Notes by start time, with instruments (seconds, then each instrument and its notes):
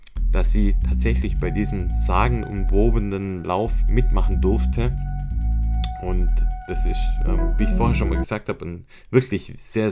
0.16 sub bass E1, synth texture F#5, closed hi-hat
0.27 closed hi-hat
0.32 closed hi-hat
0.38 closed hi-hat
0.43 closed hi-hat
0.49 closed hi-hat
0.59 closed hi-hat
0.70 closed hi-hat
0.81 sub bass B1, closed hi-hat
0.92 closed hi-hat
1.03 closed hi-hat
1.14 closed hi-hat
1.25 sub bass F#1, closed hi-hat
1.33 closed hi-hat
1.36 closed hi-hat
1.40 closed hi-hat
1.47 closed hi-hat
1.58 closed hi-hat
1.69 closed hi-hat
1.80 sub bass A1, closed hi-hat
1.91 closed hi-hat
2.02 closed hi-hat
2.13 closed hi-hat
2.24 closed hi-hat
2.35 closed hi-hat
2.46 closed hi-hat
2.57 sub bass E1, closed hi-hat
2.68 closed hi-hat
2.79 closed hi-hat
2.89 closed hi-hat
3.00 closed hi-hat
3.11 closed hi-hat
3.22 closed hi-hat
3.33 closed hi-hat
3.44 closed hi-hat
3.55 closed hi-hat
3.66 sub bass E1, closed hi-hat
3.77 closed hi-hat
3.88 closed hi-hat
4.10 closed hi-hat
4.21 closed hi-hat
4.32 sub bass B1, closed hi-hat
4.43 closed hi-hat
4.54 closed hi-hat
4.65 closed hi-hat
4.75 sub bass F#1, closed hi-hat
4.87 closed hi-hat
4.98 closed hi-hat
5.08 closed hi-hat
5.19 closed hi-hat
5.30 sub bass A1, closed hi-hat
5.41 closed hi-hat
5.52 closed hi-hat
5.63 closed hi-hat
5.74 closed hi-hat
5.85 closed hi-hat
6.07 sub bass E1
6.12 closed hi-hat
6.18 closed hi-hat
6.29 closed hi-hat
6.40 closed hi-hat
6.51 closed hi-hat
6.62 closed hi-hat
6.65 closed hi-hat
6.69 sub bass E1, closed hi-hat
6.73 closed hi-hat
6.76 closed hi-hat
6.80 closed hi-hat
6.84 closed hi-hat
6.95 sub bass E1, closed hi-hat
7.06 closed hi-hat
7.17 sub bass E1, closed hi-hat
7.27 tine electric piano E3, closed hi-hat
7.38 tine electric piano E4, closed hi-hat
7.49 closed hi-hat
7.60 tine electric piano A3, closed hi-hat
7.71 tine electric piano F#3, closed hi-hat
7.82 sub bass B1, tine electric piano D3, closed hi-hat
7.93 closed hi-hat
8.04 tine electric piano E3, closed hi-hat
8.15 tine electric piano E4, closed hi-hat